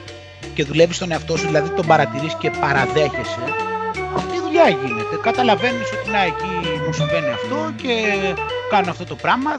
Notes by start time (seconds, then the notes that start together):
0.06 F#1, ride
0.42 C#2, hi-hat pedal, ride
0.66 ride
0.78 B1, ride
1.13 D#2, hi-hat pedal, ride
1.35 G4, snare, ride
1.48 E2, ride
1.83 A2, hi-hat pedal, ride
1.88 E4
2.18 G2, ride
2.44 F4
2.53 E2, hi-hat pedal, ride
2.76 F#4, snare, ride
2.88 D2, ride
3.14 E4
3.23 G2, hi-hat pedal, ride
3.47 A4, ride
3.58 F#2, ride
3.93 D2 F#4, hi-hat pedal, ride
4.17 snare, ride
4.29 G1, ride
4.54 G4
4.63 F#1, hi-hat pedal, ride
4.87 G#4, ride
4.98 G#1, ride
5.25 G4
5.34 A#1, hi-hat pedal, ride
5.58 C5, ride
5.69 A1, ride
5.92 ride
6.03 C2, hi-hat pedal
6.08 A4
6.27 ride
6.39 D2, ride
6.62 B4, snare
6.74 E2, hi-hat pedal, high tom
6.86 high tom
6.98 D5, high tom
7.09 G2, kick, crash
7.33 B4
7.43 A2, hi-hat pedal, ride
7.78 F#2, ride
8.03 G4
8.13 D2, hi-hat pedal, ride
8.37 A4, ride
8.48 G1 B4, ride
8.72 G4
8.82 A1, hi-hat pedal, ride
9.07 ride
9.18 F1, ride
9.41 ride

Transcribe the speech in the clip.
και δουλεύεις στον εαυτό σου, δηλαδή τον παρατηρείς και παραδέχεσαι, αυτή η δουλειά γίνεται. Καταλαβαίνεις ότι να εκεί μου συμβαίνει αυτό και κάνω αυτό το πράγμα.